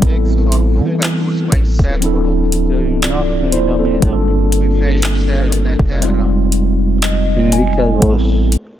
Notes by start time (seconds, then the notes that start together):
0.00 A1 G3 B3 C4, kick, closed hi-hat
0.04 E4 A4
0.52 closed hi-hat
0.80 E3
1.02 clap, closed hi-hat
1.52 A1, kick, closed hi-hat
1.79 D1, kick
1.99 F3 C4 D4, closed hi-hat
2.04 E4 A4
2.52 closed hi-hat
2.80 C1
3.02 F4 D5, clap, closed hi-hat
3.41 D1
3.52 E4 C5, closed hi-hat
3.79 C4 A4
4.00 G1 G3 A#3 D4, kick, closed hi-hat
4.05 F4 G#4
4.13 A4
4.52 closed hi-hat
5.02 clap, closed hi-hat
5.52 closed hi-hat
5.79 F1, kick
5.99 G3 C4 D#4, closed hi-hat
6.04 G3 G#3 F4
6.52 closed hi-hat
7.02 D#5, clap, closed hi-hat
7.52 G#5, closed hi-hat
7.99 A1 G3 B3 C4, kick, closed hi-hat
8.04 E4 A4
8.52 closed hi-hat